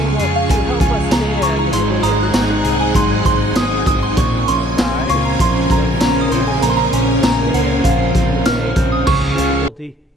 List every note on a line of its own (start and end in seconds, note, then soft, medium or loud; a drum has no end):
0.00 0.15 C#2 medium
0.00 0.19 C#3 medium
0.00 1.68 C#3 medium
0.00 1.72 C#3 medium
0.00 0.49 F3 medium
0.00 0.48 G#3 medium
0.00 1.11 G#3 medium
0.00 0.20 C#4 medium
0.00 0.19 F4 medium
0.00 0.79 F4 medium
0.00 0.18 G#4 medium
0.00 4.13 G#4 medium
0.00 1.68 F5 medium
0.00 0.36 G#5 medium
0.00 1.70 C#6 medium
0.18 0.46 F2 medium
0.18 0.48 C#4 soft
0.18 0.49 F4 soft
0.18 0.49 G#4 soft
0.18 2.64 G#4 medium
0.18 closed hi-hat medium
0.36 0.51 F5 medium
0.48 0.77 C#2 loud
0.48 1.78 F3 medium
0.48 1.09 G#3 medium
0.48 1.10 C#4 medium
0.48 1.11 F4 medium
0.48 1.13 G#4 medium
0.48 0.80 G#5 medium
0.48 kick medium
0.48 closed hi-hat medium
0.80 1.07 C#2 medium
0.80 1.40 F4 medium
0.80 1.12 G#5 medium
0.80 kick medium
0.80 closed hi-hat soft
1.10 1.38 C#2 medium
1.10 1.72 G#3 medium
1.10 2.03 G#3 medium
1.10 1.72 C#4 medium
1.10 1.73 F4 medium
1.10 1.73 G#4 medium
1.10 1.43 A#5 medium
1.10 snare loud
1.10 closed hi-hat medium
1.10 tambourine medium
1.41 1.68 C#2 loud
1.41 1.78 F4 medium
1.41 1.58 C#6 medium
1.41 closed hi-hat medium
1.59 1.74 A#5 medium
1.71 1.99 G#1 medium
1.71 2.63 G#2 medium
1.71 4.17 G#2 medium
1.71 2.64 D#3 medium
1.71 2.64 F#3 medium
1.71 2.65 C4 medium
1.71 4.15 D#4 medium
1.71 2.63 D#4 medium
1.71 2.61 G#4 medium
1.71 4.15 F#5 medium
1.71 9.03 G#5 medium
1.71 2.04 C6 medium
1.71 closed hi-hat medium
2.03 2.30 G#1 medium
2.03 3.55 G#3 medium
2.03 2.33 A#5 medium
2.03 3.02 D#6 medium
2.03 closed hi-hat medium
2.23 3.19 F#6 medium
2.33 2.60 G#1 medium
2.33 3.25 C4 medium
2.33 2.81 A#5 medium
2.33 snare loud
2.33 closed hi-hat medium
2.33 tambourine medium
2.63 2.91 C2 medium
2.63 2.92 F#3 soft
2.63 2.93 C4 soft
2.63 2.95 D#4 soft
2.63 2.94 G#4 soft
2.63 4.23 G#4 medium
2.63 closed hi-hat medium
2.80 2.96 G#5 medium
2.93 3.22 G#1 loud
2.93 3.54 F#3 medium
2.93 4.23 F#3 medium
2.93 3.56 C4 medium
2.93 3.56 D#4 medium
2.93 3.57 G#4 medium
2.93 3.25 C6 medium
2.93 kick medium
2.93 closed hi-hat medium
3.25 3.52 G#1 medium
3.25 3.86 C4 medium
3.25 3.57 C6 medium
3.25 kick medium
3.25 closed hi-hat soft
3.55 3.83 G#1 medium
3.55 4.17 F#3 medium
3.55 4.23 G#3 medium
3.55 4.17 C4 medium
3.55 4.18 D#4 medium
3.55 4.18 G#4 medium
3.55 3.86 D#6 loud
3.55 snare loud
3.55 closed hi-hat medium
3.55 tambourine medium
3.86 4.13 G#1 loud
3.86 4.51 C4 medium
3.86 4.03 D#6 medium
3.86 kick loud
3.86 closed hi-hat medium
4.03 4.18 C6 medium
4.16 4.44 A#1 loud
4.16 5.09 A#2 medium
4.16 6.61 A#2 medium
4.16 9.03 C#3 medium
4.16 6.62 F3 medium
4.16 5.09 A#3 medium
4.16 5.10 C#4 medium
4.16 5.09 F4 medium
4.16 9.03 A#4 medium
4.16 4.49 C#6 medium
4.16 kick loud
4.16 closed hi-hat medium
4.48 4.75 A#1 medium
4.48 6.00 C#4 medium
4.48 4.78 C6 medium
4.48 closed hi-hat medium
4.78 5.05 A#1 medium
4.78 5.69 C4 medium
4.78 5.10 C6 medium
4.78 snare loud
4.78 closed hi-hat medium
4.78 tambourine medium
5.08 5.36 C#2 medium
5.08 5.39 C#4 soft
5.08 8.59 F4 medium
5.08 5.40 F4 soft
5.08 5.39 C5 soft
5.08 5.25 C#6 medium
5.08 closed hi-hat medium
5.12 5.37 A#3 soft
5.25 5.41 A#5 medium
5.38 5.67 A#1 loud
5.38 7.85 F3 medium
5.38 5.99 A#3 medium
5.38 6.01 C#4 medium
5.38 6.02 F4 medium
5.38 6.02 C5 medium
5.38 5.72 C6 medium
5.38 kick medium
5.38 closed hi-hat medium
5.70 5.97 A#1 medium
5.70 6.30 C4 medium
5.70 6.01 A#5 medium
5.70 kick medium
5.70 closed hi-hat soft
6.00 6.28 A#1 medium
6.00 6.62 A#3 medium
6.00 6.93 C#4 medium
6.00 6.63 C#4 medium
6.00 6.63 F4 medium
6.00 6.63 C5 medium
6.00 6.99 A#5 medium
6.00 6.33 A#5 medium
6.00 snare loud
6.00 closed hi-hat medium
6.00 tambourine medium
6.21 7.17 D#6 soft
6.31 6.58 A#1 loud
6.31 7.22 C4 medium
6.31 6.47 C6 medium
6.31 closed hi-hat soft
6.48 6.63 G#5 medium
6.61 6.89 A#1 loud
6.61 7.54 A#2 medium
6.61 9.06 A#2 medium
6.61 9.06 F3 medium
6.61 7.54 A#3 medium
6.61 7.56 C#4 medium
6.61 7.87 F4 medium
6.61 7.52 C5 medium
6.61 6.69 A#5 medium
6.61 closed hi-hat medium
6.70 6.76 C6 medium
6.77 6.92 A#5 medium
6.92 7.19 A#1 medium
6.92 8.46 C#4 medium
6.92 7.25 G#5 medium
6.92 closed hi-hat medium
7.23 7.50 A#1 medium
7.23 8.14 C4 medium
7.23 7.52 A#5 medium
7.23 snare loud
7.23 closed hi-hat medium
7.23 tambourine medium
7.53 7.81 C#2 medium
7.53 7.83 A#3 soft
7.53 7.85 C#4 soft
7.53 7.84 C5 soft
7.53 7.86 F#5 medium
7.53 closed hi-hat medium
7.84 8.11 A#1 medium
7.84 9.68 F3 medium
7.84 8.44 A#3 medium
7.84 8.46 C#4 medium
7.84 8.48 F4 medium
7.84 8.48 C5 medium
7.84 8.72 F5 medium
7.84 kick medium
7.84 closed hi-hat medium
8.15 8.42 A#1 medium
8.15 8.75 C4 medium
8.15 kick medium
8.15 closed hi-hat soft
8.45 8.73 A#1 medium
8.45 9.07 A#3 medium
8.45 9.68 C#4 medium
8.45 9.07 C#4 medium
8.45 9.08 F4 medium
8.45 9.09 C5 medium
8.45 8.93 F6 loud
8.45 snare loud
8.45 closed hi-hat medium
8.45 tambourine medium
8.76 9.03 A#1 medium
8.76 9.13 C4 medium
8.76 kick medium
8.76 closed hi-hat soft
8.92 9.06 D#6 medium
9.06 9.34 C#2 loud
9.06 9.37 C#3 medium
9.06 9.68 C#3 medium
9.06 9.38 G#3 medium
9.06 9.68 C#4 medium
9.06 9.38 C#4 medium
9.06 9.37 F4 medium
9.06 9.68 G#4 medium
9.06 9.35 G#4 medium
9.06 9.68 F5 medium
9.06 9.68 C#6 loud
9.06 9.68 C#6 medium
9.06 9.68 F6 medium
9.06 kick loud
9.06 crash loud
9.36 9.65 C#2 loud
9.36 9.68 C#4 soft
9.36 9.68 F4 medium
9.36 9.68 F4 soft
9.36 9.68 G#4 medium
9.36 closed hi-hat medium